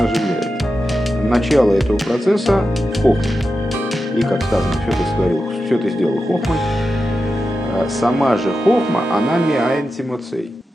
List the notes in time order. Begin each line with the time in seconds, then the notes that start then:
Already playing: C3 F3 G#3 A#3 D#4 G#4 A#4 C5
0.00 F5
0.15 finger snap, snare, closed hi-hat
0.42 closed hi-hat
0.60 B1 C#3 A#3 D#4 G#4 D#5, kick, closed hi-hat
0.64 C#5
0.89 D#5, snare, closed hi-hat
1.06 closed hi-hat
1.35 closed hi-hat
1.51 closed hi-hat
1.81 kick, closed hi-hat
1.99 finger snap, snare, closed hi-hat
2.46 A#1 A#3 D4 G#4 C5, closed hi-hat
2.53 D#4
2.76 closed hi-hat
2.92 G#1 C3 G5, closed hi-hat
3.24 snare, closed hi-hat
3.41 A#3 D#4 G#4, kick, closed hi-hat
3.45 C5
3.71 C4 D#4 G4, closed hi-hat
3.91 snare, closed hi-hat
4.21 F5, closed hi-hat, high tom
4.40 G1 C4 D#4 G4 G5, mid tom, open hi-hat
4.72 G#5, closed hi-hat, floor tom
4.89 G#1 C3 G#3 A#3 D#4 G#4 G#5, kick, snare
4.96 G#4 C5
6.43 G#1 C3 A#3 D#4, kick, crash
6.47 G#4 G#5
6.52 C5